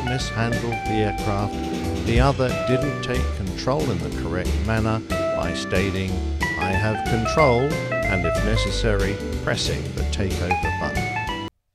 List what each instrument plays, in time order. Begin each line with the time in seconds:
0.07 pedal steel guitar F#5, ride
0.19 upright bass A1, hollow-body jazz guitar D3 F#3 A3 D4 F#4, pedal steel guitar D5, kick, ride
0.39 upright piano A3 D4 F#4 A4
0.52 hollow-body jazz guitar D3 F#3 A3 D4 F#4, pedal steel guitar D5, kick, snare, hi-hat pedal, ride
0.72 pedal steel guitar G5, ride
0.85 upright bass G1, hollow-body jazz guitar G3 B3 E4 G4, kick, ride
1.18 hollow-body jazz guitar G3 B3 E4 G4, kick, snare, hi-hat pedal, ride
1.38 upright piano B3 D4 E4 G4, ride
1.51 upright bass D2, hollow-body jazz guitar G3 B3 E4 G4, snare
1.62 snare
1.71 upright piano B3 D4 E4 G4, snare
1.83 hollow-body jazz guitar G3 B3 E4 G4, floor tom, hi-hat pedal
1.94 snare
2.05 snare
2.16 upright bass G1, hollow-body jazz guitar D3 F#3 B3 D4 G4, kick, crash
2.48 upright bass A1, hollow-body jazz guitar D3 F#3 B3 D4 G4, pedal steel guitar E5, kick, snare, hi-hat pedal, ride
2.68 upright piano B3 D4 F#4 G4 B4, ride
2.81 upright bass B1, hollow-body jazz guitar D3 F#3 B3 D4 G4, pedal steel guitar D5, kick, ride
3.14 upright bass D2, hollow-body jazz guitar D3 F#3 B3 D4 G4, kick, snare, hi-hat pedal, ride
3.46 upright bass A1, hollow-body jazz guitar E3 G3 C4 E4 A4, kick, ride
3.79 upright bass B1, hollow-body jazz guitar E3 G3 C4 E4 A4, kick, snare, hi-hat pedal, ride
3.99 upright piano A3 C4 E4 G4 A4, ride
4.11 upright bass C2, hollow-body jazz guitar E3 G3 C4 E4 A4, kick, ride
4.44 upright bass D2, hollow-body jazz guitar E3 G3 C4 E4 A4, kick, snare, hi-hat pedal, ride
4.65 ride
4.76 upright bass E2, hollow-body jazz guitar C3 G3 C4 E4 G4, kick, ride
5.09 upright bass F#2, hollow-body jazz guitar C3 G3 C4 E4 G4, pedal steel guitar E5, kick, snare, hi-hat pedal, ride
5.30 upright piano G3 C4 E4 G4 C5
5.41 upright bass G2, hollow-body jazz guitar C3 G3 C4 E4 G4, pedal steel guitar D5, kick, ride
5.75 upright bass E2, hollow-body jazz guitar C3 G3 C4 E4 G4, kick, snare, hi-hat pedal, ride
5.95 ride
6.08 upright bass D2, hollow-body jazz guitar D3 F#3 A3 E4 F#4, kick, ride
6.40 upright bass F#2, hollow-body jazz guitar D3 F#3 A3 E4 F#4, pedal steel guitar B5, kick, snare, hi-hat pedal, ride
6.60 upright piano A3 D4 E4 F#4 A4, pedal steel guitar G#5, ride
6.72 upright bass E2, hollow-body jazz guitar D3 F#3 A3 E4 F#4, pedal steel guitar A5, kick, ride
6.95 pedal steel guitar G5
7.05 upright bass C2, hollow-body jazz guitar D3 F#3 A3 E4 F#4, pedal steel guitar F#5, kick, snare, hi-hat pedal, ride
7.25 pedal steel guitar E5, ride
7.38 upright bass D2, hollow-body jazz guitar D3 F3 C4 D4 A4, pedal steel guitar F5, kick, ride
7.59 pedal steel guitar A4
7.70 upright bass B1, hollow-body jazz guitar D3 F3 C4 D4 A4, pedal steel guitar C5, kick, snare, hi-hat pedal, ride
7.90 upright piano A3 C4 D4 F4 A4, pedal steel guitar E5
8.02 upright bass A1, hollow-body jazz guitar D3 F3 C4 D4 A4, pedal steel guitar F5, kick, ride
8.24 pedal steel guitar E5
8.35 upright bass G#1, hollow-body jazz guitar D3 F3 C4 D4 A4, pedal steel guitar D5, kick, snare, hi-hat pedal, ride
8.55 pedal steel guitar C5, ride
8.67 upright bass G1, hollow-body jazz guitar G3 B3 D4 A4, pedal steel guitar B4, kick, ride
8.99 upright bass D2, hollow-body jazz guitar G3 B3 D4 A4, kick, snare, hi-hat pedal, ride
9.20 upright piano A3 B3 D4 G4 A4, ride
9.32 upright bass B1, hollow-body jazz guitar G3 B3 D4 A4, kick, ride
9.52 snare
9.65 upright bass C2, hollow-body jazz guitar G3 B3 D4 A4, kick, snare, hi-hat pedal, ride
9.85 ride
9.97 upright bass D2, hollow-body jazz guitar D3 F#3 A3 D4 F#4, kick, ride
10.17 upright piano F#3 A3 D4 F#4 A4
10.30 upright bass E2, hollow-body jazz guitar D3 F#3 A3 D4 F#4, kick, snare, hi-hat pedal, ride
10.50 pedal steel guitar G#5, ride
10.62 upright bass F#2, hollow-body jazz guitar D3 F#3 A3 D4 F#4, pedal steel guitar A5, kick, ride
10.82 upright piano F#3 A3 D4 F#4 A4, pedal steel guitar D5
10.94 upright bass A2, hollow-body jazz guitar D3 F#3 A3 D4 F#4, pedal steel guitar F#5, kick, snare, hi-hat pedal, ride
11.16 pedal steel guitar A5
11.27 upright bass G2, hollow-body jazz guitar G3 B3 E4 G4, pedal steel guitar B5, kick, ride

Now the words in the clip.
mishandled the aircraft, the other didn't take control in the correct manner by stating, I have control, and if necessary, pressing the takeover button.